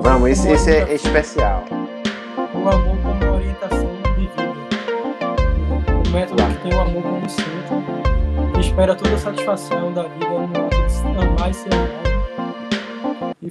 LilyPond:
<<
  \new Staff \with { instrumentName = "Synth pluck" } { \time 4/4 \key bes \major \tempo 4 = 90 c''16 r8 bes'16 r8 bes'16 r16 c''8. r4 r16 | c''16 r8 bes'16 r8 bes'16 r16 c''16 r16 c''16 r8 bes'16 r16 d''16 | c''16 r8 a'16 r8 a'16 r16 c''8. r4 r16 | c''16 r8 a'16 r8 a'16 r16 c''16 r16 c''16 r8 a'16 r16 d''16 |
c''16 r8 bes'16 r8 bes'16 r16 c''8. r4 r16 | }
  \new Staff \with { instrumentName = "String section" } { \time 4/4 \key bes \major << { <bes f' d''>1~ | <bes f' d''>1 | <d d'>1~ | <d d'>1 |
<bes d''>1 | } \\ { c''1~ | c''1~ | c''1~ | c''1~ |
c''1 | } >> }
  \new Staff \with { instrumentName = "Synth stab" } { \time 4/4 \key bes \major r8 <c' d'>16 <f bes c' f'>16 r8 <f bes c' d'>16 r8. <f bes c' d'>16 r8. <c' f'>16 <f bes c' d'>16 | r8 <c' f'>16 <f bes c' d'>16 r8 <f bes c' d'>16 r8. <f bes c' f'>16 r8. <c' d'>16 <f bes c' f'>16 | r8 <c' d'>16 <f a c' d'>16 r8 <f a c' d'>16 r8. <f a c' d'>16 r8. <c' d'>16 <f a c' f'>16 | r8 <c' d'>16 <f a c' d'>16 r8 <f a c' f'>16 r8. <f a c' f'>16 r8. <c' f'>16 <f a c' d'>16 |
r8 <c' d'>16 <f bes c' d'>16 r8 <f bes c' f'>16 r8. <f bes c' f'>16 r8. <c' d'>16 <f bes c' f'>16 | }
  \new Staff \with { instrumentName = "Sub bass" } { \clef bass \time 4/4 \key bes \major bes,,8. c,8 r16 bes,,16 r2 r16 | bes,,8. c,8 r16 bes,,16 r2 r16 | d,8. ees,8 r16 d,16 r2 r16 | d,8. ees,8 r16 d,16 r2 r16 |
bes,,8. c,8 r16 bes,,16 r2 r16 | }
  \new DrumStaff \with { instrumentName = "Drums" } \drummode { \time 4/4 <cymc bd>8. bd16 sn8 <hc sn>8 bd4 <hc sn>4 | bd8. bd16 r4 bd4 <hc sn>4 | bd8. bd16 sn8 <hc sn>8 bd4 <hc sn>4 | bd8. bd16 r8 <hc sn>8 r4 r4 |
bd8. bd16 sn8 <hc sn>8 bd4 <hc sn>4 | }
>>